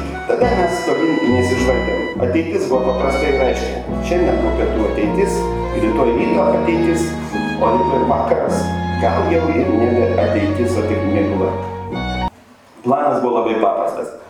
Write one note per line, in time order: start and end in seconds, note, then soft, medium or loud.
0.11 0.25 F#4 medium
0.11 0.27 F#5 medium
0.26 0.33 F#4 medium
0.26 0.35 F#5 medium
0.40 0.66 B1 medium
0.40 0.66 B2 medium
0.40 0.66 D3 medium
0.40 0.66 F#3 medium
0.40 0.67 B3 medium
0.40 0.66 F#4 medium
0.40 2.11 B4 medium
0.40 2.12 B5 loud
1.28 1.53 F#1 medium
1.28 1.53 F#1 soft
1.28 1.53 F#2 soft
1.28 1.53 D3 soft
1.28 1.53 F#3 soft
1.28 1.53 B3 soft
1.28 1.53 F#4 soft
1.56 1.81 B1 medium
1.56 1.82 B1 medium
1.56 1.82 B2 medium
1.56 1.81 D3 medium
1.56 1.81 F#3 medium
1.56 1.82 B3 medium
1.56 1.82 F#4 medium
2.14 2.40 F#1 medium
2.14 2.40 F#1 soft
2.14 2.40 F#2 soft
2.14 2.40 D3 soft
2.14 2.40 F#3 soft
2.14 2.40 B3 soft
2.14 2.40 F#4 soft
2.71 3.83 B1 medium
2.71 3.83 B2 medium
2.71 3.82 D#3 soft
2.71 3.83 F#3 soft
2.71 3.83 B3 medium
2.71 3.84 B3 soft
2.71 3.83 D#4 medium
2.71 3.83 F#4 medium
2.71 3.01 D#5 medium
2.76 3.84 F#4 medium
3.00 3.59 F#5 medium
3.87 4.98 B1 medium
3.87 4.98 B2 medium
3.87 4.97 E3 medium
3.87 4.98 G#3 soft
3.87 4.98 G#3 medium
3.87 4.98 B3 soft
3.87 4.98 E4 medium
3.87 4.98 F#4 medium
3.87 4.78 E5 medium
3.91 4.99 F#4 medium
4.76 5.07 C#5 medium
5.01 6.12 A#1 medium
5.01 6.13 A#1 medium
5.01 6.12 A#2 medium
5.01 6.11 D3 soft
5.01 6.12 F3 soft
5.01 6.13 A#3 medium
5.01 6.13 A#3 soft
5.01 6.13 D4 medium
5.01 6.13 F4 medium
5.05 6.14 F4 medium
5.05 5.64 A#4 medium
5.62 5.91 C5 medium
5.90 6.18 A#4 medium
6.16 7.27 D#2 medium
6.16 7.27 D#3 medium
6.16 7.27 F#3 medium
6.16 7.27 A#3 medium
6.16 7.27 D#4 medium
6.16 7.27 F#4 medium
6.16 7.28 F#4 medium
6.16 6.77 A#4 medium
6.75 7.19 G#4 medium
7.32 8.42 D#2 medium
7.32 8.42 D#3 medium
7.32 8.41 G#3 medium
7.32 8.41 B3 medium
7.32 8.42 B3 soft
7.32 8.41 D#4 medium
7.32 8.41 G#4 medium
7.32 8.43 G#4 medium
7.32 7.59 G#5 loud
7.61 8.14 A#5 medium
8.45 9.56 F2 medium
8.45 9.55 C#3 medium
8.45 9.56 F3 medium
8.45 9.56 G#3 soft
8.45 9.56 B3 medium
8.45 9.56 B3 soft
8.45 9.56 C#4 medium
8.45 9.56 F4 medium
8.45 9.36 G#5 medium
8.49 9.57 F4 medium
9.34 9.65 F5 medium
9.60 11.81 F#1 medium
9.60 11.81 F#2 medium
9.60 11.80 C#3 medium
9.60 11.81 F#3 medium
9.60 11.80 A#3 medium
9.60 11.81 A#3 soft
9.60 11.80 C#4 medium
9.60 11.80 F#4 medium
9.60 11.82 F#4 medium
9.60 10.21 C#5 medium
10.20 10.51 D#5 medium
10.49 10.77 C#5 medium
10.78 11.37 C#5 medium
11.35 11.78 A#4 medium
11.90 12.28 B1 medium
11.90 12.28 B2 medium
11.90 12.28 D#3 soft
11.90 12.28 F#3 soft
11.90 12.28 B3 medium
11.90 12.28 B3 soft
11.90 12.28 D#4 medium
11.90 12.28 F#4 medium
11.90 12.23 F#5 medium
11.94 12.28 F#4 medium
12.21 12.28 A#5 medium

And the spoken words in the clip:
Tada mes tolin nesižvalgiam. Ateitis buvo paprastai ir aiškiai. Šiandien po pietų ateitis, rytoj ryto ateitis, o rytoj vakaras gal jau ir nebe ateitis, o tik migla. Planas buvo labai paprastas.